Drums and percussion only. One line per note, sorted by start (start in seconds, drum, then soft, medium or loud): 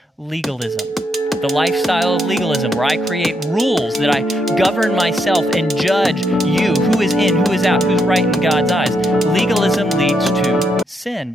0.44 kick loud
0.44 closed hi-hat medium
0.62 closed hi-hat medium
0.79 closed hi-hat medium
0.97 kick medium
0.97 closed hi-hat medium
1.14 closed hi-hat medium
1.32 kick medium
1.32 closed hi-hat medium
1.49 closed hi-hat medium
1.67 closed hi-hat medium
1.84 kick loud
1.84 closed hi-hat medium
2.02 closed hi-hat medium
2.19 closed hi-hat medium
2.37 kick medium
2.37 closed hi-hat medium
2.55 closed hi-hat medium
2.72 kick loud
2.72 closed hi-hat medium
2.90 closed hi-hat medium
3.07 closed hi-hat medium
3.25 kick loud
3.25 closed hi-hat medium
3.42 closed hi-hat medium
3.60 closed hi-hat medium
3.77 kick medium
3.77 closed hi-hat medium
3.95 closed hi-hat medium
4.12 kick medium
4.12 closed hi-hat medium
4.30 closed hi-hat medium
4.48 closed hi-hat medium
4.65 kick loud
4.65 closed hi-hat medium
4.83 closed hi-hat medium
5.00 closed hi-hat medium
5.18 kick medium
5.18 closed hi-hat medium
5.35 closed hi-hat medium
5.53 kick medium
5.53 closed hi-hat medium
5.70 closed hi-hat medium
5.80 kick medium
5.88 closed hi-hat medium
6.05 kick loud
6.05 closed hi-hat medium
6.23 closed hi-hat medium
6.40 closed hi-hat medium
6.58 kick medium
6.58 closed hi-hat medium
6.75 closed hi-hat medium
6.93 kick medium
6.93 closed hi-hat medium
7.11 closed hi-hat medium
7.28 closed hi-hat medium
7.46 kick loud
7.46 closed hi-hat medium
7.63 closed hi-hat medium
7.81 closed hi-hat medium
7.98 kick soft
7.98 closed hi-hat medium
8.16 closed hi-hat medium
8.34 kick medium
8.34 closed hi-hat medium
8.51 closed hi-hat medium
8.69 closed hi-hat medium
8.86 kick loud
8.86 closed hi-hat medium
9.04 closed hi-hat medium
9.21 closed hi-hat medium
9.39 kick medium
9.39 closed hi-hat medium
9.56 closed hi-hat medium
9.74 kick medium
9.74 closed hi-hat medium
9.91 closed hi-hat medium
10.09 closed hi-hat medium
10.26 kick loud
10.26 closed hi-hat medium
10.44 closed hi-hat medium
10.62 closed hi-hat medium
10.79 kick medium
10.79 closed hi-hat medium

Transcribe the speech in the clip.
legalism the lifestyle of legalism, where I create rules that I govern myself and judge you, who is in, who is out, who's right in God's eyes. Legalism leads to sin.